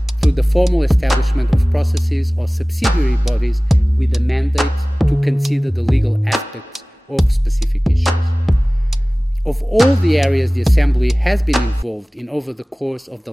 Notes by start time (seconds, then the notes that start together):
0.03 A1
0.09 closed hi-hat
0.23 G#1, kick, closed hi-hat
0.67 closed hi-hat
0.91 G#1, kick
1.10 clap, closed hi-hat
1.53 D#2, kick
1.97 closed hi-hat
2.84 G#1, clap, closed hi-hat
3.28 closed hi-hat
3.71 C#2, kick, closed hi-hat
4.15 closed hi-hat
4.58 clap, closed hi-hat
5.01 C#3, kick
5.45 closed hi-hat
5.69 E2
5.89 G#2, kick
6.32 clap, closed hi-hat
6.75 closed hi-hat
7.19 E1, kick, closed hi-hat
7.62 closed hi-hat
7.86 E2, kick
8.06 clap, closed hi-hat
8.49 E1, kick
8.93 closed hi-hat
9.80 F2, clap, closed hi-hat
10.23 closed hi-hat
10.66 A1, kick, closed hi-hat
11.10 closed hi-hat
11.53 clap, closed hi-hat